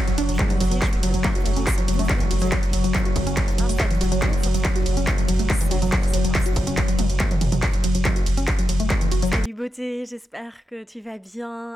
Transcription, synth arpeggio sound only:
0.08 0.11 F#3 medium
0.18 0.22 D4 loud
0.29 0.33 F#3 medium
0.39 0.43 F#3 medium
0.50 0.56 F#3 medium
0.61 0.64 F#3 loud
0.71 0.75 F#3 medium
0.82 0.86 F#3 loud
1.03 1.07 F#3 medium
1.14 1.18 F#3 medium
1.24 1.28 F#3 loud
1.35 1.37 F#4 medium
1.57 1.60 C#4 medium
1.78 1.81 F#3 medium
1.88 1.92 F#3 medium
1.99 2.01 A3 medium
2.09 2.13 G#3 medium
2.20 2.24 E3 medium
2.31 2.37 F#4 medium
2.42 2.47 F#3 loud
2.52 2.56 F#3 loud
2.73 2.77 F#3 medium
2.84 2.88 F#3 medium
2.94 2.98 F#3 loud
3.05 3.08 F#4 medium
3.27 3.30 C#4 medium
3.48 3.52 F#3 medium
3.58 3.62 F#3 medium
3.69 3.72 A3 medium
3.80 3.84 G#3 medium
3.91 3.94 E3 medium
4.01 4.07 F#4 medium
4.12 4.17 F#3 loud
4.22 4.26 F#3 loud
4.43 4.47 F#3 medium
4.54 4.58 F#3 medium
4.65 4.69 F#3 loud
4.76 4.78 F#4 medium
4.97 5.01 C#4 medium
5.18 5.22 F#3 medium
5.28 5.32 F#3 medium
5.39 5.42 A3 medium
5.50 5.54 G#3 medium
5.61 5.65 E3 medium
5.71 5.77 F#4 medium
5.82 5.88 F#3 loud
5.92 5.96 F#3 loud
6.14 6.18 F#3 medium
6.25 6.28 F#3 medium
6.35 6.39 F#3 loud
6.46 6.48 F#4 medium
6.67 6.71 C#4 medium
6.88 6.92 F#3 medium
6.99 7.05 F#3 medium
7.20 7.24 A3 medium
7.31 7.33 F#3 medium
7.41 7.45 E3 medium
7.52 7.56 F#3 medium
7.63 7.67 F#3 loud
7.84 7.88 F#3 medium
7.95 7.98 F#3 medium
8.05 8.09 F#3 loud
8.16 8.18 F#4 medium
8.37 8.41 C#4 medium
8.59 8.62 F#3 medium
8.69 8.73 F#3 medium
8.80 8.82 A3 medium
8.90 8.94 G#3 medium
9.01 9.05 E3 medium
9.12 9.17 F#4 medium
9.22 9.28 F#3 loud
9.33 9.37 F#3 loud

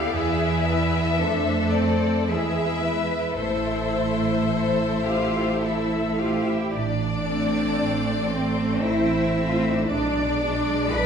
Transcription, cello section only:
0.00 0.14 G4 soft
0.15 0.68 G#4 medium
0.68 1.21 B4 soft
1.21 2.26 A4 soft
2.29 2.83 G#4 soft
2.83 3.39 B4 soft
3.38 4.38 A4 soft
4.52 5.03 A4 soft
5.07 5.58 F4 medium
5.07 5.62 G4 soft
5.63 6.19 E4 soft
5.63 6.19 A4 soft
6.18 6.46 F4 medium
6.18 6.73 G4 soft
6.47 6.74 E4 medium
6.74 8.33 D4 medium
8.32 8.84 C4 medium
8.84 9.53 E4 medium
9.52 9.61 F4 medium
9.62 9.71 E4 medium
9.70 9.80 D4 medium
9.80 9.89 E4 medium
9.89 10.93 D4 medium
10.94 11.06 B4 medium

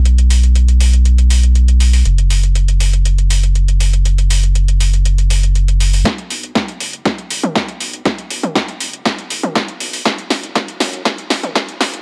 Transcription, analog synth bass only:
0.00 2.03 B1 medium
2.05 6.03 F#1 medium
6.30 6.52 B1 medium
6.56 6.77 B1 medium
6.81 7.02 F#1 medium
7.31 7.42 A1 medium
7.44 7.65 B1 medium
7.80 8.02 B1 loud
8.30 8.52 B1 medium
8.56 8.77 B1 medium
8.81 9.02 F#1 medium
9.31 9.42 A1 medium
9.44 9.65 B1 medium
9.81 10.02 B1 loud
10.31 10.52 F#1 loud
10.56 10.77 F#1 medium
10.80 11.02 F#2 medium
11.31 11.42 E1 loud
11.43 11.65 F#1 loud
11.80 12.02 F#1 medium

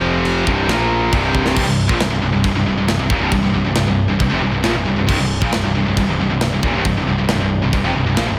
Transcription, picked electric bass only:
0.00 0.43 F1 loud
0.47 0.67 C1 loud
0.69 1.09 A#1 loud
1.12 1.53 C1 medium
1.56 1.67 C1 loud
1.67 1.88 C1 medium
1.89 1.99 A#1 loud
1.99 2.10 C1 medium
2.10 2.21 C1 medium
2.21 2.32 C1 medium
2.33 2.43 C1 medium
2.44 2.53 C1 medium
2.54 2.65 C1 medium
2.65 2.75 C1 medium
2.76 2.86 C1 medium
2.87 2.97 C1 medium
2.98 3.09 C1 medium
3.10 3.19 D#1 loud
3.20 3.31 C1 medium
3.32 3.42 C1 medium
3.42 3.53 C1 medium
3.53 3.64 C1 medium
3.64 3.75 C1 medium
3.76 3.86 C1 medium
3.87 4.07 C1 medium
4.09 4.19 C1 medium
4.20 4.30 C1 medium
4.31 4.41 F1 medium
4.43 4.53 C1 medium
4.53 4.63 C1 medium
4.65 4.75 A#1 medium
4.76 4.86 C1 medium
4.87 4.97 C1 medium
4.98 5.08 C1 medium
5.08 5.18 C1 loud
5.20 5.40 C1 medium
5.42 5.52 A#1 loud
5.53 5.63 C1 medium
5.64 5.74 C1 medium
5.75 5.85 C1 medium
5.86 5.96 C1 medium
5.97 6.07 C1 medium
6.08 6.18 C1 medium
6.19 6.29 C1 medium
6.30 6.40 C1 medium
6.41 6.51 C1 medium
6.52 6.62 C1 medium
6.63 6.73 D#1 medium
6.75 6.84 C1 loud
6.85 6.95 C1 medium
6.97 7.07 C1 medium
7.08 7.18 C1 medium
7.19 7.29 C1 medium
7.29 7.39 C1 medium
7.41 7.61 C1 medium
7.63 7.72 C1 medium
7.73 7.83 C1 medium
7.85 7.94 F1 medium
7.96 8.06 C1 medium
8.07 8.17 C1 medium
8.18 8.28 A#1 medium
8.29 8.38 C1 medium

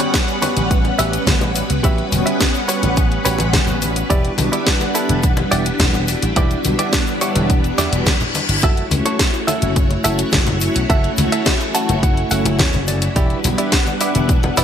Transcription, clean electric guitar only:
0.00 0.14 F#4 medium
0.00 0.14 G4 medium
0.00 0.14 B4 medium
0.00 0.14 C#5 medium
0.28 muted clean electric guitar stroke soft
0.42 0.71 F#4 medium
0.42 0.71 G4 medium
0.42 0.71 B4 medium
0.42 0.71 C#5 medium
0.99 1.13 F#4 loud
0.99 1.13 G4 medium
0.99 1.13 B4 medium
0.99 1.13 E5 loud
1.27 muted clean electric guitar stroke medium
1.41 muted clean electric guitar stroke soft
1.70 muted clean electric guitar stroke soft
1.83 2.05 F#4 loud
1.83 2.05 G4 loud
1.83 2.05 B4 medium
1.83 2.05 E5 loud
2.26 2.40 F#4 medium
2.26 2.40 G4 medium
2.26 2.40 B4 medium
2.26 2.40 E5 medium
2.54 muted clean electric guitar stroke soft
2.68 2.97 F#4 medium
2.68 2.97 G4 medium
2.68 2.97 B4 medium
2.68 2.97 C#5 loud
3.25 3.40 F#4 loud
3.25 3.40 G4 medium
3.25 3.40 B4 medium
3.25 3.40 C#5 loud
3.53 muted clean electric guitar stroke medium
3.67 muted clean electric guitar stroke soft
3.96 muted clean electric guitar stroke soft
4.10 4.31 E4 medium
4.10 4.31 G4 loud
4.10 4.31 D5 loud
4.52 4.67 E4 medium
4.52 4.67 G4 medium
4.52 4.67 D5 medium
4.80 muted clean electric guitar stroke soft
4.95 5.23 E4 medium
4.95 5.23 G4 medium
4.95 5.23 A4 medium
5.51 5.66 E4 loud
5.51 5.66 G4 medium
5.51 5.66 D5 loud
5.80 muted clean electric guitar stroke medium
5.94 muted clean electric guitar stroke soft
6.22 muted clean electric guitar stroke soft
6.36 6.58 E4 loud
6.36 6.58 G4 medium
6.36 6.58 D5 loud
6.79 6.93 E4 medium
6.79 6.93 G4 medium
6.79 6.93 D5 loud
7.07 muted clean electric guitar stroke soft
7.21 7.50 E4 medium
7.21 7.50 G4 medium
7.21 7.50 C#5 medium
7.78 7.92 E4 medium
7.78 7.92 G4 medium
7.78 7.92 D5 loud
8.07 muted clean electric guitar stroke medium
8.21 muted clean electric guitar stroke soft
8.49 muted clean electric guitar stroke soft
8.63 8.85 F#4 loud
8.63 8.85 A4 loud
8.63 8.85 E5 loud
9.06 9.20 F#4 medium
9.06 9.20 A4 medium
9.06 9.20 C#5 medium
9.34 muted clean electric guitar stroke soft
9.47 9.76 F#4 medium
9.47 9.76 A4 medium
9.47 9.76 E5 medium
10.04 10.19 F#4 loud
10.04 10.19 A4 medium
10.04 10.19 E5 loud
10.32 muted clean electric guitar stroke medium
10.47 muted clean electric guitar stroke soft
10.75 muted clean electric guitar stroke soft
10.90 11.11 F#4 loud
10.90 11.11 A4 loud
10.90 11.11 E5 loud
11.32 11.46 F#4 medium
11.32 11.46 A4 medium
11.32 11.46 E5 loud
11.60 muted clean electric guitar stroke soft
11.75 12.03 F#4 medium
11.75 12.03 A4 medium
11.75 12.02 F#5 medium
11.75 12.01 A5 medium
12.03 12.29 F#5 medium
12.31 12.45 F#4 medium
12.31 12.45 A4 medium
12.31 12.58 E5 medium
12.31 12.45 F#5 loud
12.59 12.86 C#5 medium
12.59 muted clean electric guitar stroke medium
12.74 muted clean electric guitar stroke soft
12.88 13.14 D5 medium
13.02 muted clean electric guitar stroke soft
13.16 13.37 E4 loud
13.16 13.37 G4 loud
13.16 13.37 D5 loud
13.58 13.72 E4 medium
13.58 13.72 G4 medium
13.58 13.73 D5 medium
13.87 muted clean electric guitar stroke soft
14.01 14.29 E4 medium
14.01 14.29 G4 medium
14.01 14.29 D5 medium
14.57 14.63 E4 loud
14.57 14.63 G4 medium
14.57 14.63 D5 loud

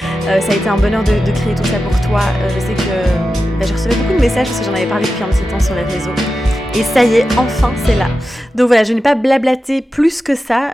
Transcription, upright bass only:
0.00 0.63 E2 medium
0.79 1.03 E2 medium
1.07 1.93 E1 medium
1.93 2.90 B1 medium
3.07 3.31 A1 medium
3.34 4.07 A1 loud
4.19 5.16 A2 medium
5.32 5.56 C#2 medium
5.61 6.46 D2 medium
6.46 7.18 A1 medium
7.31 7.56 D2 medium
7.59 7.84 E2 medium
7.87 8.13 E1 medium

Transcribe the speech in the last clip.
euh, ça a été un bonheur de, créer tout ça pour toi. Euh, je sais que bah, je recevais beaucoup de messages parce que j'en avais parlé depuis un petit temps sur les réseaux. Et ça y est, enfin c'est là. Donc voilà, je n'ai pas blablaté plus que ça.